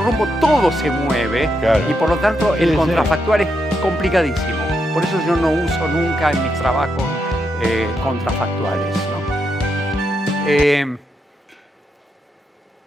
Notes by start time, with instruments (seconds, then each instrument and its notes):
Already playing: twelve-string acoustic guitar G3 D4 G4 B4, clean electric guitar G3 D4 G4, accordion A5
0.10 sub bass C2, clean electric guitar C3 E3 G3 E4 G4, twelve-string acoustic guitar G3 C4 E4 C5, harmonium C4 E4 G4 C5, upright piano G4 C5 E5, accordion G5, kick
0.28 clean electric guitar G3 E4 G4
0.44 twelve-string acoustic guitar C3 E3 G3 C4 E4 C5, clean electric guitar C3 E3 G3 E4 G4, accordion F#5, crash
0.76 clean electric guitar E3 G3 E4, twelve-string acoustic guitar G3 C4 E4 C5
0.80 clean electric guitar G4
0.94 clean electric guitar G3 E4 G4
1.09 clean electric guitar C3 E3 G3 E4 G4, twelve-string acoustic guitar G3 C4 E4 C5, accordion E5, snare, tambourine, crash
1.42 sub bass C2, twelve-string acoustic guitar G3 C4 E4 C5, kick
1.58 muted clean electric guitar stroke
1.74 twelve-string acoustic guitar C3 E3 G3 C4 E4 C5, sub bass C3, accordion C5, kick, crash
1.91 clean electric guitar G3 E4 G4
2.07 sub bass C2, clean electric guitar E3 G3 E4 G4, twelve-string acoustic guitar G3 C4 E4 C5, kick
2.25 muted clean electric guitar stroke
2.39 clean electric guitar C3 E3 G3 E4 G4, twelve-string acoustic guitar G3 C4 E4 C5, upright piano G4 C5 E5, snare, tambourine, crash
2.71 sub bass D2, clean electric guitar E3 G3 E4 G4, twelve-string acoustic guitar G3 C4 E4 C5, kick
2.88 clean electric guitar G3 E4 G4
3.04 sub bass D#2, clean electric guitar D#3 A#3 D#4 G4, twelve-string acoustic guitar D#3 G3 D#4 G4 A#4, harmonium A#3 D#4 G4 A#4, upright piano G4 A#4 D#5, kick, crash
3.38 clean electric guitar D#3 A#3 D#4 G4, twelve-string acoustic guitar G4 A#4, accordion D#5
3.42 twelve-string acoustic guitar D#4
3.56 clean electric guitar A#3 D#4 G4
3.70 clean electric guitar D#3 A#3 D#4 G4, twelve-string acoustic guitar G3 D#4 G4 A#4, snare, tambourine, crash
4.03 sub bass D#2, twelve-string acoustic guitar D#4 G4 A#4, accordion F5, kick
4.21 muted clean electric guitar stroke
4.36 sub bass D#2, twelve-string acoustic guitar D#3 G3 D#4 G4 A#4, accordion G5, kick, crash
4.53 clean electric guitar A#3 D#4 G4
4.69 clean electric guitar D#3 A#3 D#4 G4, sub bass D#3, twelve-string acoustic guitar G4 A#4, accordion A5, kick
4.74 twelve-string acoustic guitar D#4
4.87 muted clean electric guitar stroke
5.02 clean electric guitar D#3 A#3 D#4 G4, twelve-string acoustic guitar G3 D#4 G4, snare, tambourine, crash
5.07 twelve-string acoustic guitar A#4
5.35 sub bass D2, clean electric guitar D#3 A#3 D#4 G4, twelve-string acoustic guitar A#4, accordion G5, kick
5.39 twelve-string acoustic guitar D#4
5.52 clean electric guitar A#3 D#4 G4
5.67 sub bass E2, clean electric guitar E2 B2 E3 G3 E4, twelve-string acoustic guitar E3 G3 E4, harmonium B3 E4 G4 B4, upright piano G4 B4 E5, accordion F#5, kick, crash
5.71 clean electric guitar G4, twelve-string acoustic guitar G4 B4
6.01 clean electric guitar E3 G3 E4 G4, twelve-string acoustic guitar E4 G4 B4
6.18 clean electric guitar E3 G3 E4 G4
6.33 clean electric guitar E2 B2 E3 G3 E4, twelve-string acoustic guitar G3 E4 G4, accordion E5, snare, tambourine, crash
6.37 clean electric guitar G4, twelve-string acoustic guitar B4
6.66 sub bass E2, twelve-string acoustic guitar G4 B4, kick
6.70 twelve-string acoustic guitar E4
6.84 muted clean electric guitar stroke
6.99 sub bass E3, twelve-string acoustic guitar E3 G3 E4 G4 B4, accordion B4, kick, crash
7.15 clean electric guitar E3 G3 E4 G4
7.31 sub bass E2, clean electric guitar E3 G3 E4 G4, twelve-string acoustic guitar G4 B4, kick
7.36 twelve-string acoustic guitar E4
7.47 muted clean electric guitar stroke
7.63 clean electric guitar E2 B2 E3 G3 E4 G4, twelve-string acoustic guitar G3 E4, snare, tambourine, crash
7.68 twelve-string acoustic guitar G4 B4
7.96 sub bass F#2, clean electric guitar E3 G3 E4 G4, twelve-string acoustic guitar G4 B4, kick
8.02 twelve-string acoustic guitar E4
8.14 clean electric guitar E3 G3 E4 G4
8.29 sub bass G2, clean electric guitar G2 D3 G3 B3 D4 G4, twelve-string acoustic guitar G3 D4 G4, harmonium B3 D4 G4 B4, upright piano G4 B4 D5, kick, crash
8.33 twelve-string acoustic guitar B4
8.62 clean electric guitar G3 B3 D4 G4, twelve-string acoustic guitar D4 G4 B4, accordion D5
8.79 clean electric guitar G3 B3 D4 G4
8.95 clean electric guitar G2 D3 G3 B3 D4, twelve-string acoustic guitar G3 D4 G4 B4, snare, tambourine, crash
8.99 clean electric guitar G4
9.27 sub bass G2, twelve-string acoustic guitar D4 G4 B4, accordion F#5, kick
9.46 muted clean electric guitar stroke
9.60 sub bass G2, twelve-string acoustic guitar G3 D4 G4 B4, accordion G5, kick, crash
9.78 clean electric guitar G3 B3 D4 G4
9.93 sub bass G3, clean electric guitar G3 B3 D4, twelve-string acoustic guitar G4 B4, kick
9.97 twelve-string acoustic guitar D4, clean electric guitar G4, accordion A5
10.12 muted clean electric guitar stroke
10.26 clean electric guitar G2 D3 G3 B3 D4 G4, twelve-string acoustic guitar G3 D4 G4 B4, snare, tambourine, crash
10.58 sub bass C2, clean electric guitar C3 E3, upright piano G4 C5, twelve-string acoustic guitar C5, kick, crash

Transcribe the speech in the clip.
rumbo, todo se mueve Claro. y por lo tanto Sí, el sí. contrafactual es complicadísimo. Por eso yo no uso nunca en mis trabajos eh, contrafactuales. ¿no? Eh,